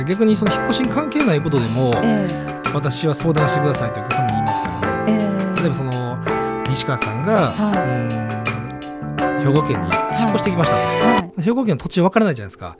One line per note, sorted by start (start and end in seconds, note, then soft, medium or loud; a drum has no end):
0.00 0.46 A3 medium
0.00 0.47 E4 medium
0.00 0.49 G4 medium
0.00 0.50 C5 medium
0.10 closed hi-hat medium
0.30 0.44 A1 medium
0.46 0.75 C2 medium
0.46 1.42 A3 medium
0.46 1.43 E4 medium
0.46 1.44 G4 medium
0.46 1.44 C5 medium
0.46 kick medium
0.46 closed hi-hat medium
0.84 0.98 B1 medium
0.84 kick medium
0.84 closed hi-hat medium
1.20 cross-stick loud
1.20 closed hi-hat medium
1.39 1.57 A1 medium
1.56 1.85 D#2 medium
1.56 open hi-hat medium
1.92 2.49 D2 medium
1.92 2.88 D3 medium
1.92 2.88 D4 medium
1.92 2.89 F#4 medium
1.92 2.90 C5 medium
1.92 kick medium
1.92 closed hi-hat medium
2.29 closed hi-hat medium
2.48 cross-stick soft
2.64 2.93 B1 medium
2.64 cross-stick medium
2.64 closed hi-hat medium
3.00 closed hi-hat medium
3.20 3.34 C2 medium
3.20 cross-stick soft
3.36 3.66 A1 medium
3.36 4.33 D3 medium
3.36 4.33 D4 medium
3.36 3.45 F4 medium
3.36 4.34 C5 medium
3.36 kick medium
3.36 closed hi-hat medium
3.45 4.37 F#4 medium
3.75 3.89 C2 medium
3.75 4.08 D5 medium
3.75 kick medium
3.75 closed hi-hat medium
4.10 4.28 F#5 medium
4.10 muted fingered electric bass stroke soft
4.10 cross-stick loud
4.10 closed hi-hat medium
4.29 4.43 D2 medium
4.29 4.46 G5 medium
4.29 kick medium
4.46 4.81 A5 medium
4.46 open hi-hat medium
4.65 4.79 A#1 medium
4.65 kick medium
4.82 5.40 A1 medium
4.82 5.78 A3 medium
4.82 5.79 E4 medium
4.82 5.79 G4 medium
4.82 5.80 C5 medium
4.82 kick medium
4.82 closed hi-hat medium
5.20 closed hi-hat medium
5.39 cross-stick soft
5.56 5.84 C2 medium
5.56 cross-stick medium
5.56 closed hi-hat medium
5.92 closed hi-hat medium
6.10 6.29 A1 medium
6.26 6.57 C2 medium
6.26 7.23 A3 medium
6.26 7.24 E4 medium
6.26 7.24 G4 medium
6.26 7.25 A4 medium
6.26 kick medium
6.26 closed hi-hat medium
6.66 6.79 B1 medium
6.66 kick medium
6.66 closed hi-hat medium
7.02 cross-stick medium
7.02 closed hi-hat medium
7.20 7.38 A1 medium
7.37 7.74 D#2 medium
7.37 open hi-hat medium
7.72 8.30 D2 medium
7.72 8.68 D3 medium
7.72 8.69 D4 medium
7.72 8.69 F#4 medium
7.72 8.70 C5 medium
7.72 kick medium
7.72 closed hi-hat medium
8.10 closed hi-hat medium
8.30 cross-stick soft
8.46 8.75 C2 medium
8.46 cross-stick medium
8.46 closed hi-hat medium
8.82 closed hi-hat medium
9.02 9.15 D2 medium
9.18 10.14 D3 medium
9.18 10.14 D4 medium
9.18 10.15 F#4 medium
9.18 10.16 C5 medium
9.18 kick medium
9.18 closed hi-hat medium
9.38 9.51 D3 medium
9.55 9.74 D2 medium
9.55 9.89 C6 medium
9.55 kick medium
9.55 closed hi-hat medium
9.74 9.88 E2 medium
9.90 10.60 A4 medium
9.90 10.65 E5 medium
9.90 10.08 A5 medium
9.90 cross-stick loud
9.90 closed hi-hat medium
10.09 10.24 D2 medium
10.09 10.26 F#5 medium
10.28 10.42 B1 medium
10.28 10.61 D5 medium
10.28 closed hi-hat medium
10.46 10.60 A#1 medium
10.46 kick medium
10.63 11.06 A1 medium
10.63 11.20 F#3 medium
10.63 11.20 A3 medium
10.63 11.20 D4 medium
10.63 11.00 F#4 medium
10.63 11.20 B4 loud
10.63 11.20 D5 medium
10.63 11.20 B5 loud
10.63 kick loud
10.63 crash medium
10.82 closed hi-hat soft
11.00 11.20 A3 medium
11.00 11.20 D4 soft
11.00 11.20 F#4 medium
11.00 closed hi-hat medium